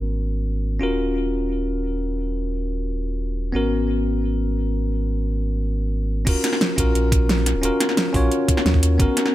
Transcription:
Already playing: G#1 B3 C#4 F#4 A#4
0.80 D#1 C#4 F4 F#4 A#4
3.52 G#1 B3 C#4 F#4 A#4
6.25 D#1 C#4 F4 F#4 A#4, kick, closed hi-hat, crash
6.44 snare, closed hi-hat
6.53 snare
6.61 snare, closed hi-hat
6.76 A#1 C#4 F4 F#4 A#4, kick, closed hi-hat
6.95 A#1, closed hi-hat
7.12 kick, closed hi-hat
7.29 snare, closed hi-hat
7.46 snare, closed hi-hat
7.55 D#1
7.62 D#1 C#4 F4 F#4 A#4, closed hi-hat
7.80 snare, closed hi-hat
7.89 snare
7.97 snare, closed hi-hat
8.13 A#1 C#4 F4 F#4 C#5, kick, open hi-hat
8.32 closed hi-hat
8.48 kick, closed hi-hat
8.57 snare
8.65 D#2, snare, closed hi-hat
8.74 kick
8.83 closed hi-hat
8.98 G#1 B3 C#4 F#4 A#4, kick, closed hi-hat
9.17 snare, closed hi-hat
9.26 snare

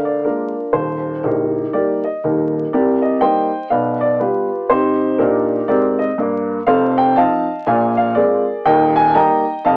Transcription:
Already playing: D2 D3 A#4 D5 F5
0.05 D5
0.24 G#3 A#3 D4 F4 A#4
0.73 D#1 D#2 C5
1.23 A#0 A#1 D#4 G4 A#4
1.73 G3 A#3 D#4 G4 A#4 D5
2.04 D#5
2.24 D#1 D#2 D#4 G4 A#4
2.73 C2 C3 G4 A#4 D5
3.02 D#5
3.21 G3 A#3 D#4 C5 D#5 G5
3.70 B1 B2 B4 D5 F5
4.01 D5
4.20 G3 B3 F4 G4 B4
4.70 C3 D#4 G4 C5
5.19 A#2 D4 D#4 G4 A#4
5.68 G#2 C4 G4 A#4 D5
5.99 D#5
6.18 G2 A#3
6.67 F1 F2 A4 C5 F5
6.98 G5
7.16 F3 C4 D#4 D#5 F5 A5
7.66 A#1 A#2 D5 F5 G#5
7.97 F5
8.15 G#3 C4 F4 G#4 A#4 D5
8.65 D#1 D#2 A#4 D#5 G5
8.96 G#5
9.10 A5
9.15 G3 A#3 D#4 D#5 G5 A#5
9.64 F1 F2 D#5 F5 A5

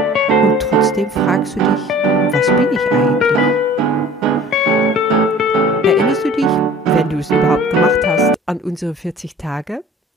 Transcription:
Already playing: D5
0.15 C#5
0.28 D3 A3 C4 F#4 A4 C5
0.72 D3 A3 C4 F#4 A4
1.15 G2 D3 F#3 B3 D4 G4
1.59 G2 D3 F#3 B3 D4 G4
1.90 D5
2.03 G2 D3 F#3 B3 D4 G4
2.33 B4
2.47 G2 D3 F#3 B3 D4 G4
2.76 B4
2.91 G#2 D3 G#3 B3 E4 G#4
3.21 A#4
3.34 G#2 D3 G#3 B3 E4 G#4 B4
3.78 G#2 D3 G#3 B3 E4 G#4
4.22 G#2 D3 G#3 B3 E4 G#4
4.52 C#5
4.66 A2 C#3 E3 A3 C#4 G4
4.96 A4
5.10 A2 C#3 E3 A3 C#4 G4
5.40 A4
5.54 A2 C#3 E3 A3 C#4 G4
5.84 G4
5.98 A2 C#3 E3 A3 C#4 G4 A4
6.42 D3 F#3 A3 D4 F#4
6.86 D3 F#3 A3 D4 F#4
7.30 D3 F#3 A3 D4 F#4 A4
7.60 A#4
7.74 D3 F#3 A3 D4 F#4 B4
8.04 D5
8.17 B2 F#3 A3 D4 F#4

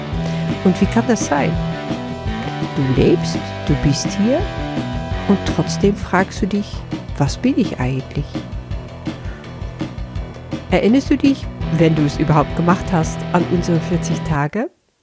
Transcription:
Already playing: D3 D4 D5
0.00 A3
0.12 E1 E2 E3 G4 B4, kick, open hi-hat
0.16 E5
0.32 open hi-hat
0.42 snare
0.47 G1 G2 G3, snare, open hi-hat
0.67 open hi-hat
0.84 B1 B2 B3, kick, open hi-hat
1.01 E1 E2, open hi-hat
1.19 G1 G2 G3, snare, open hi-hat
1.36 E1 E2 E3, open hi-hat
1.54 kick, open hi-hat
1.72 D2 D3 D4, open hi-hat
1.89 B1 B2 B3, snare, open hi-hat
2.07 E1 E2 E5, open hi-hat
2.26 A1 A2 A3 G5, kick, open hi-hat
2.43 D2 D3 D4, open hi-hat
2.61 B5, snare, open hi-hat
2.78 F#1 F#2 F#3, open hi-hat
2.97 E1 E2 E3 E4 B4, kick, open hi-hat
3.01 G5
3.16 snare, open hi-hat
3.32 G1 G2 G3, snare, open hi-hat
3.51 open hi-hat
3.68 B1 B2 B3, kick, open hi-hat
3.86 E1 E2, open hi-hat
4.04 G1 G2 G3, snare, open hi-hat
4.21 E1 E2 E3, open hi-hat
4.40 kick, open hi-hat
4.58 D2 D3 D4, kick, open hi-hat
4.75 B1 B2 B3, snare, open hi-hat
4.92 E1 E2, kick, open hi-hat
5.10 F#1 F#2 F#3, kick, open hi-hat
5.29 open hi-hat
5.47 snare, open hi-hat
5.65 E1 E2 E3, open hi-hat
5.83 E1, kick, ride
6.00 E1, ride
6.17 E1, snare, ride
6.36 D2, kick, ride
6.54 E1, ride
6.73 E1, kick, ride
6.91 B1, snare, ride
7.08 B1, kick, ride
7.26 E1, kick, ride
7.45 E1, ride
7.63 E1, snare, ride
7.81 D2, kick, ride
7.99 E1, ride
8.17 E1, kick, ride
8.34 B1, snare, ride
8.52 B1, kick, ride
8.71 E1, kick, ride
8.88 E1, ride
9.06 E1, snare, ride
9.25 D2, kick, ride
9.44 E1, ride
9.61 E1, kick, ride
9.79 B1, snare, ride
9.97 B1, kick, ride
10.15 E1, kick, ride
10.34 E1, ride
10.51 E1, snare, ride
10.70 D2, kick, ride
10.88 E1, ride
11.06 E1, kick, ride
11.24 B1, snare, ride
11.42 B1, kick, ride
11.60 E1 E2 B2 E3 G4 B4 E5, kick, ride
11.79 E1, ride
11.95 E1 E2 B2, snare, ride
12.00 E3
12.14 D2 B2 E3, kick, ride
12.32 E1 E2 B2 E3, ride
12.49 E1 B2 E3, kick, ride
12.68 B1, snare, ride
12.85 B1 B2 E3, kick, ride
13.01 E1 E2 B2 E3, kick, ride
13.20 E1, ride
13.38 E1 E2 B2 E3, snare, ride
13.56 D2 B2 E3, kick, ride
13.74 E1 E2 B2 E3, ride
13.93 E1 B2 E3, kick, ride
13.97 E5
14.09 B1 B5, snare, ride
14.28 B1 B2 E3, kick, ride

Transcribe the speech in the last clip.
Und wie kann das sein? Du lebst, du bist hier, und trotzdem fragst du dich, was bin ich eigentlich? Erinnerst du dich wenn du es überhaupt gemacht hast, an unsere 40 Tage.